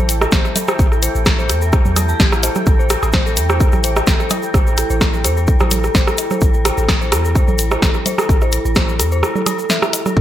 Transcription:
Already playing: sub bass A1, ambient pad E4 A4 G5
0.09 closed hi-hat, shaker
0.21 synth bell A4, cross-stick, low woodblock, shaker
0.32 sub bass A1, synth bell C5, kick, snare, shaker
0.45 cross-stick, shaker
0.56 synth bell A4, closed hi-hat, low conga, low woodblock, shaker
0.68 synth bell C5, cross-stick, cowbell, shaker
0.79 sub bass A1, kick, shaker
0.92 synth bell A4, cross-stick, shaker
1.03 synth bell C5, closed hi-hat, shaker
1.15 sub bass A1, shaker
1.26 synth bell A4, kick, cross-stick, snare, shaker
1.39 synth bell C5, shaker
1.49 sub bass E2, cross-stick, closed hi-hat, shaker
1.61 synth bell A4, shaker
1.73 synth bell C5, kick, cross-stick, shaker
1.85 sub bass E2, low conga, shaker
1.96 synth bell A4, cross-stick, closed hi-hat, cowbell, low conga, shaker
2.09 synth bell A5, shaker
2.20 sub bass A1, synth bell G4, kick, snare, shaker
2.32 synth bell E4, cross-stick, shaker
2.43 synth bell C5, closed hi-hat, low woodblock, shaker
2.55 cross-stick, low conga, shaker
2.66 sub bass A1, synth bell A4, kick, cross-stick, shaker
2.79 synth bell C5, shaker
2.90 synth bell A4, cross-stick, closed hi-hat, shaker
3.03 sub bass A1, synth bell A4, cowbell, shaker
3.13 synth bell C5, kick, cross-stick, snare, shaker
3.26 synth bell A4, shaker
3.37 sub bass E2, synth bell A4, closed hi-hat, shaker
3.49 synth bell C5, cross-stick, shaker
3.60 synth bell A4, kick, shaker
3.72 sub bass A1, synth bell A4, cross-stick, low conga, shaker
3.84 synth bell C5, closed hi-hat, shaker
3.96 synth bell A4, cross-stick, low woodblock, shaker
4.07 sub bass A1, synth bell A4, kick, snare, shaker
4.20 synth bell C5, cross-stick, shaker
4.30 synth bell A4, closed hi-hat, cowbell, low conga, low woodblock, shaker
4.43 synth bell A4, shaker
4.54 sub bass A1, synth bell C5, kick, cross-stick, shaker
4.67 synth bell A4, shaker
4.77 synth bell A4, cross-stick, closed hi-hat, shaker
4.90 sub bass A1, synth bell C5, shaker
5.01 synth bell A4, kick, cross-stick, snare, shaker
5.14 synth bell A4, shaker
5.24 sub bass E2, synth bell C5, cross-stick, closed hi-hat, shaker
5.37 synth bell A4, shaker
5.47 synth bell A4, kick, shaker
5.60 sub bass A1, synth bell C5, cross-stick, cowbell, low conga, shaker
5.71 synth bell A4, closed hi-hat, low conga, shaker
5.84 synth bell A4, cross-stick, shaker
5.95 sub bass A1, synth bell C5, kick, snare, shaker
6.07 synth bell A4, cross-stick, shaker
6.18 synth bell A4, closed hi-hat, low woodblock, shaker
6.30 synth bell C5, cross-stick, low conga, shaker
6.41 sub bass A1, synth bell A4, kick, shaker
6.54 synth bell A4, shaker
6.65 synth bell C5, cross-stick, closed hi-hat, shaker
6.78 sub bass A1, synth bell A4, shaker
6.89 synth bell A4, kick, cross-stick, snare, cowbell, shaker
7.01 synth bell C5, shaker
7.12 sub bass E2, synth bell A4, cross-stick, closed hi-hat, shaker
7.25 synth bell A4, shaker
7.35 synth bell C5, kick, cross-stick, shaker
7.48 sub bass A1, synth bell A4, low conga, shaker
7.58 synth bell A4, closed hi-hat, shaker
7.71 synth bell C5, cross-stick, low woodblock, shaker
7.82 sub bass A1, synth bell A4, kick, snare, shaker
7.94 synth bell A4, cross-stick, shaker
8.06 synth bell C5, closed hi-hat, low conga, low woodblock, shaker
8.18 synth bell A4, cross-stick, cowbell, shaker
8.29 sub bass A1, synth bell A4, kick, shaker
8.41 synth bell C5, cross-stick, low woodblock, shaker
8.52 synth bell A4, closed hi-hat, shaker
8.65 sub bass A1, synth bell A4, shaker
8.75 synth bell C5, kick, cross-stick, snare, shaker
8.89 synth bell A4, shaker
8.99 sub bass E2, synth bell A4, cross-stick, closed hi-hat, shaker
9.12 synth bell C5, shaker
9.23 synth bell A4, cross-stick, shaker
9.36 synth bell A4, low conga, shaker
9.46 synth bell A4, cross-stick, closed hi-hat, cowbell, low conga, shaker
9.59 synth bell A4, shaker
9.70 synth bell E5, snare, shaker
9.82 synth bell E5, cross-stick, shaker
9.93 closed hi-hat, low woodblock, shaker
10.06 synth bell A4, cross-stick, low conga, shaker
10.17 sub bass A1, ambient pad E4, synth bell A4, kick

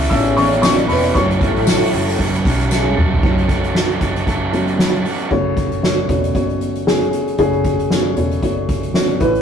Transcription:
Already playing: upright piano E3 A3 C#4 C#5 C#6, overdriven electric guitar A3 C#4 E4 A4
0.00 hi-hat pedal, open hi-hat
0.10 fingered electric bass A1, overdriven electric guitar A2 E3 A3 C#4 E4 A4, french horn section C#3 C#4, upright piano E5 E6, kick, hi-hat pedal, open hi-hat
0.26 hi-hat pedal, open hi-hat
0.37 upright piano E3 A3 C#4 C#5 C#6, overdriven electric guitar A3 C#4 E4 A4, hi-hat pedal, open hi-hat
0.52 hi-hat pedal, open hi-hat
0.62 overdriven electric guitar A3 C#4 E4 A4, upright piano C#5 C#6, snare, hi-hat pedal, open hi-hat, tambourine
0.78 hi-hat pedal
0.88 fingered electric bass E1, overdriven electric guitar A3 C#4 E4 A4, upright piano B4 B5, hi-hat pedal, open hi-hat
1.04 open hi-hat
1.14 fingered electric bass F#1, overdriven electric guitar F#2 C#3 F#3 A3 C#4 A4, french horn section A2 A3, upright piano F#3 A3 C#4 C#5 C#6, kick, hi-hat pedal, open hi-hat
1.30 hi-hat pedal
1.40 overdriven electric guitar F#3 A3 C#4 A4, kick, hi-hat pedal, open hi-hat
1.56 fingered electric bass A1, open hi-hat
1.67 overdriven electric guitar F#3 A3 C#4 A4, snare, hi-hat pedal, open hi-hat, tambourine
1.82 hi-hat pedal, open hi-hat
1.92 fingered electric bass F#1, overdriven electric guitar F#3 A3 C#4 A4, hi-hat pedal, open hi-hat
2.08 hi-hat pedal, open hi-hat
2.18 overdriven electric guitar F#2 C#3 F#3 A3 C#4 A4, kick, hi-hat pedal, open hi-hat
2.34 snare, hi-hat pedal, open hi-hat
2.44 fingered electric bass B1, overdriven electric guitar F#3 A3 C#4 A4, kick, hi-hat pedal, open hi-hat
2.60 hi-hat pedal, open hi-hat
2.70 french horn section C#3 C#4, overdriven electric guitar F#3 A3 C#4 A4, snare, tambourine
2.86 high tom
2.96 fingered electric bass E1, overdriven electric guitar F#3 A3 C#4 A4, mid tom
3.12 floor tom
3.23 fingered electric bass F#1, overdriven electric guitar F#2 C#3 F#3 A3 C#4 A4, upright piano F#3 A3 C#4, kick, crash
3.38 closed hi-hat
3.48 overdriven electric guitar F#3 A3 C#4 A4, kick, closed hi-hat
3.64 closed hi-hat
3.75 overdriven electric guitar F#2 C#3 F#3 A3 C#4 A4, snare
3.90 closed hi-hat
4.01 fingered electric bass F#1, overdriven electric guitar F#3 A3 C#4 A4, kick, closed hi-hat
4.16 closed hi-hat
4.26 fingered electric bass F#1, overdriven electric guitar F#3 A3 C#4 A4, kick, closed hi-hat
4.52 upright piano F#3 A3 C#4, overdriven electric guitar F#3 A3 C#4 A4, closed hi-hat
4.67 closed hi-hat
4.78 overdriven electric guitar F#2 C#3 F#3 A3 C#4 A4, snare
4.94 closed hi-hat
5.04 overdriven electric guitar F#3 A3 C#4 A4, open hi-hat
5.20 closed hi-hat
5.31 fingered electric bass F#1, upright piano C#3 A3 C#4 F#4 C#5, kick, crash
5.57 kick, closed hi-hat
5.72 fingered electric bass F#1, closed hi-hat
5.83 upright piano A3 C#4 F#4 C#5, snare
6.08 fingered electric bass E1, upright piano A3 C#4 F#4 C#5, kick, closed hi-hat
6.24 closed hi-hat
6.35 fingered electric bass F#1, upright piano A3 C#4 F#4 C#5, kick, closed hi-hat
6.50 closed hi-hat
6.61 closed hi-hat
6.76 closed hi-hat
6.87 upright piano A3 C#4 F#4 G#4, snare
7.02 closed hi-hat
7.13 closed hi-hat
7.28 closed hi-hat
7.38 fingered electric bass F#1, upright piano C#3 A3 C#4 F#4 G#4, kick, closed hi-hat
7.53 closed hi-hat
7.65 kick, closed hi-hat
7.79 fingered electric bass F#1, closed hi-hat
7.90 upright piano A3 C#4 F#4 C#5, snare
8.17 fingered electric bass E1, upright piano A3 C#4 F#4 C#5, closed hi-hat
8.31 closed hi-hat
8.42 fingered electric bass F#1, upright piano A3 C#4 F#4 C#5, kick, closed hi-hat
8.69 kick, closed hi-hat
8.83 closed hi-hat
8.94 upright piano A3 C#4 F#4 C#5, snare
9.09 closed hi-hat
9.20 fingered electric bass A1, upright piano A2 E3 A3 C#4 E4 B4, kick, closed hi-hat
9.35 closed hi-hat

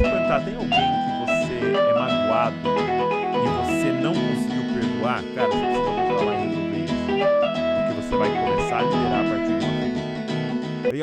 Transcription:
0.04 steel-string acoustic guitar E2 B2 E3 G#3 B3 E4, clean electric guitar E5
0.24 steel-string acoustic guitar E3 G#3 B3 E4
0.38 steel-string acoustic guitar E3 G#3 B3 E4
0.59 steel-string acoustic guitar E3 G#3 B3 E4
0.72 steel-string acoustic guitar E2 B2 E3 G#3 B3 E4, clean electric guitar G5
0.92 steel-string acoustic guitar E3 G#3 B3 E4
1.06 steel-string acoustic guitar E3 G#3 B3 E4
1.28 steel-string acoustic guitar E3 G#3 B3 E4, clean electric guitar E5
1.41 steel-string acoustic guitar E2 B2 E3 G#3 B3 E4
1.62 steel-string acoustic guitar E3 G#3 B3 E4, clean electric guitar G4
1.74 steel-string acoustic guitar E3 G#3 B3 E4, clean electric guitar D5
1.96 steel-string acoustic guitar E3 G#3 B3 E4, clean electric guitar E5
2.08 steel-string acoustic guitar E2 B2 E3 G#3 B3 E4, clean electric guitar E5
2.30 steel-string acoustic guitar E3 G#3 B3 E4
2.43 steel-string acoustic guitar E3 G#3 B3 E4
2.64 steel-string acoustic guitar E3 G#3 B3 E4, clean electric guitar B4
2.76 steel-string acoustic guitar E2 B2 E3 G#3 B3 E4, clean electric guitar G#4
2.88 clean electric guitar F#4
2.98 steel-string acoustic guitar E3 G#3 B3 E4, clean electric guitar B4
3.11 steel-string acoustic guitar E3 G#3 B3 E4, clean electric guitar G#4
3.23 clean electric guitar F#4
3.32 steel-string acoustic guitar E3 G#3 B3 E4, clean electric guitar B4
3.45 steel-string acoustic guitar E2 B2 E3 G#3 B3 E4, clean electric guitar G#4
3.57 clean electric guitar F#4
3.66 steel-string acoustic guitar E3 G#3 B3 E4, clean electric guitar E4
3.79 steel-string acoustic guitar E3 G#3 B3 E4
4.01 steel-string acoustic guitar E3 G#3 B3 E4
4.14 steel-string acoustic guitar B2 D#3 A3 B3 F#4
4.34 steel-string acoustic guitar A3 B3 F#4
4.47 steel-string acoustic guitar D#3 A3 B3 F#4
4.68 steel-string acoustic guitar A3 B3 F#4
4.82 steel-string acoustic guitar B2 D#3 A3 B3 F#4
5.03 steel-string acoustic guitar A3 B3 F#4
5.16 steel-string acoustic guitar D#3 A3 B3 F#4
5.38 steel-string acoustic guitar A3 B3 F#4, clean electric guitar B4
5.51 steel-string acoustic guitar E2 B2 E3 G#3 B3 E4, clean electric guitar G#4
5.63 clean electric guitar F#4
5.71 steel-string acoustic guitar E3 G#3 B3 E4, clean electric guitar B4
5.84 steel-string acoustic guitar E3 G#3 B3 E4, clean electric guitar G#4
5.97 clean electric guitar F#4
6.05 steel-string acoustic guitar E3 G#3 B3 E4
6.10 clean electric guitar B4
6.17 steel-string acoustic guitar E2 B2 E3 G#3 B3 E4, clean electric guitar G#4
6.32 clean electric guitar F#4
6.39 steel-string acoustic guitar E3 G#3 B3 E4, clean electric guitar E4
6.52 steel-string acoustic guitar E3 G#3 B3 E4
6.73 steel-string acoustic guitar E3 G#3 B3 E4
6.87 steel-string acoustic guitar E2 B2 E3 G#3 B3 E4
7.08 steel-string acoustic guitar E3 G#3 B3 E4, clean electric guitar G4
7.20 steel-string acoustic guitar E3 G#3 B3 E4, clean electric guitar D5
7.41 steel-string acoustic guitar E3 G#3 B3 E4, clean electric guitar E5
7.54 steel-string acoustic guitar E2 B2 E3 G#3 B3 E4, clean electric guitar E5
7.75 steel-string acoustic guitar E3 G#3 B3 E4
7.88 steel-string acoustic guitar E3 G#3 B3 E4
8.10 steel-string acoustic guitar E3 G#3 B3 E4, clean electric guitar B4
8.23 steel-string acoustic guitar E2 B2 E3 G#3 B3 E4, clean electric guitar G#4
8.35 clean electric guitar F#4
8.45 steel-string acoustic guitar E3 G#3 B3 E4, clean electric guitar B4
8.57 steel-string acoustic guitar E3 G#3 B3 E4, clean electric guitar G#4
8.69 clean electric guitar F#4
8.78 steel-string acoustic guitar E3 G#3 B3 E4, clean electric guitar B4
8.91 steel-string acoustic guitar E2 B2 E3 G#3 B3 E4, clean electric guitar G#4
9.03 clean electric guitar F#4
9.12 steel-string acoustic guitar E3 G#3 B3 E4, clean electric guitar E4
9.26 steel-string acoustic guitar E3 G#3 B3 E4
9.47 steel-string acoustic guitar E3 G#3 B3 E4
9.60 steel-string acoustic guitar B2 D#3 A3 B3 F#4
9.81 steel-string acoustic guitar A3 B3 F#4
9.95 steel-string acoustic guitar D#3 A3 B3 F#4
10.15 steel-string acoustic guitar A3 B3 F#4
10.28 steel-string acoustic guitar B2 D#3 A3 B3 F#4
10.49 steel-string acoustic guitar A3 B3 F#4
10.62 steel-string acoustic guitar D#3 A3 B3 F#4
10.83 steel-string acoustic guitar A3 B3 F#4, clean electric guitar B4

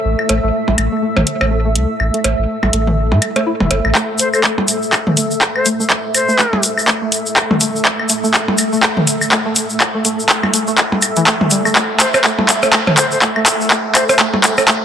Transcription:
Already playing: ambient pad A3 A4 E5 E6
0.05 sub bass A1
0.19 claves
0.29 sub bass A1, synth pluck A3, closed hi-hat, percussion blips
0.43 sub bass A1, synth pluck A3
0.68 sub bass A1, percussion blips
0.78 sub bass A1, closed hi-hat, claves
0.92 synth pluck A3
1.02 synth pluck A3
1.17 sub bass A1, high tom, percussion blips
1.27 closed hi-hat
1.41 sub bass A1, percussion blips, claves
1.51 synth pluck A3
1.65 synth pluck A3
1.75 sub bass C2, closed hi-hat
2.00 sub bass A1, claves
2.14 synth pluck A3, closed hi-hat
2.24 sub bass A1, synth pluck A3, closed hi-hat, percussion blips
2.38 sub bass A1
2.63 sub bass A1, percussion blips, claves
2.73 sub bass A1, synth pluck A3, closed hi-hat
2.87 synth pluck A3, high tom
3.12 sub bass A2, percussion blips
3.22 closed hi-hat, claves
3.36 synth pluck A3, closed hi-hat, percussion blips
3.46 synth pluck E4
3.60 sub bass E1, high tom, percussion blips
3.71 sub bass G1, closed hi-hat, percussion blips
3.85 sub bass A1, claves
3.95 synth pluck A3, kick, clap, shaker
4.18 flute C5, closed hi-hat, shaker
4.34 flute C5, claves, shaker
4.44 synth pluck A3, kick, clap, shaker
4.58 synth pluck A3, percussion blips
4.68 closed hi-hat, shaker
4.82 shaker
4.92 kick, clap, claves, shaker
5.07 synth pluck A3, high tom
5.17 synth pluck A3, closed hi-hat, shaker
5.31 shaker
5.41 kick, clap, shaker
5.55 flute C5, claves
5.66 synth pluck A3, closed hi-hat, shaker
5.80 synth pluck A3, shaker
5.90 kick, clap, shaker
6.15 flute C5, closed hi-hat, claves, shaker
6.29 synth pluck A3, shaker
6.39 synth pluck A3, kick, clap, shaker
6.53 percussion blips
6.63 closed hi-hat, shaker
6.78 claves, shaker
6.88 synth pluck A3, kick, clap, shaker
7.02 synth pluck A3
7.12 closed hi-hat, shaker
7.26 shaker
7.36 kick, clap, claves, shaker
7.51 synth pluck A3, high tom, percussion blips
7.61 synth pluck A3, closed hi-hat, shaker
7.76 shaker
7.85 kick, clap, shaker
8.00 claves
8.09 synth pluck A3, closed hi-hat, shaker
8.24 synth pluck A3, shaker
8.34 kick, clap, shaker
8.48 percussion blips
8.58 closed hi-hat, claves, shaker
8.73 synth pluck A3, shaker
8.83 synth pluck A3, kick, clap, shaker
8.97 high tom
9.07 closed hi-hat, shaker
9.21 claves, shaker
9.32 synth pluck A3, kick, clap, shaker
9.46 synth pluck A3
9.56 closed hi-hat, shaker
9.70 shaker
9.80 kick, clap, claves, shaker
9.95 synth pluck A3
10.05 synth pluck A3, closed hi-hat, shaker
10.20 shaker
10.29 kick, clap, shaker
10.43 percussion blips, claves
10.54 synth pluck A3, closed hi-hat, shaker
10.67 synth pluck A3, shaker
10.78 kick, clap, shaker
10.92 percussion blips
11.02 closed hi-hat, claves, shaker
11.16 synth pluck E3, closed hi-hat, shaker
11.26 synth pluck A3, kick, clap, shaker
11.41 high tom, percussion blips
11.51 synth pluck G3, closed hi-hat, shaker
11.65 synth pluck A3, claves, shaker
11.76 synth pluck A3, kick, clap, shaker
11.99 flute C5, clap, closed hi-hat, shaker
12.14 flute C5, percussion blips, claves, shaker
12.24 synth pluck A3, kick, clap, shaker
12.39 synth pluck A3, percussion blips
12.49 clap, closed hi-hat, shaker
12.63 percussion blips, shaker
12.73 synth pluck A3, kick, clap, claves, shaker
12.87 high tom, percussion blips
12.97 flute C5, clap, closed hi-hat, shaker
13.11 flute C5, shaker
13.22 synth pluck A3, kick, clap, shaker
13.36 synth pluck A3, claves
13.46 clap, closed hi-hat, shaker
13.61 shaker
13.71 synth pluck A3, kick, clap, shaker
13.95 flute C5, clap, closed hi-hat, claves, shaker
14.09 flute C5, percussion blips, shaker
14.19 synth pluck A3, kick, clap, shaker
14.34 synth pluck A3, percussion blips
14.44 clap, closed hi-hat, shaker
14.58 percussion blips, claves, shaker
14.68 synth pluck A3, kick, clap, shaker

